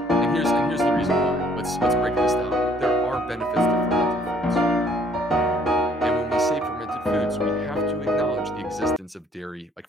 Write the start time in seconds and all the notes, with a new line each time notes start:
0.09 A#1 A#2 D4 F4 A#4 D5 G#5
0.44 D4 F4 A#4 D5 G#5
0.79 D4 F4 A#4 D5 F5
0.96 F#1 F#2
1.09 F#4 G#4 A#4 D#5 E5
1.40 A#4 F#5
1.65 G#5
1.81 B1 B2 D#4 F#4 B4 D#5 F#5
2.16 D#4 F#4 B4 D#5 G#5
2.51 D#4 F#4 B4 D#5 F#5
2.82 D#4 F#4 B4 D#5 F5
3.13 F#5 D#6
3.40 D#5 B5
3.56 A#1 A#2 D#4 F#4 A#4 D#5 F#5
3.91 D#4 F#4 A#4 D#5 G#5
4.00 D5 A#5
4.26 A#4 F#5
4.43 A#1 A#2
4.56 D4 F4 A#4 D5 F5
4.87 G#5
5.14 D5 A#5
5.30 D#2 D#3 D#4 F#4 A#4 D#5 F#5
5.66 D#4 F#4 A#4 D#5 G#5
6.01 D#4 F#4 A#4 D#5 F#5
6.31 D#4 F#4 A#4 D#5 F#5
6.61 F#5 D6
6.89 F#5 D#6
7.05 G#1 G#2 D#4 G#4 B4 D#5
7.40 D#4 G#4 B4 D5
7.75 D#4 G#4 B4 D#5
8.06 D#4 G#4 B4 D#5
8.19 F#4 D#5
8.37 A#4 F#5
8.64 B4 G#5
8.81 D#2 D#3 D#4 F#4 A#4 D#5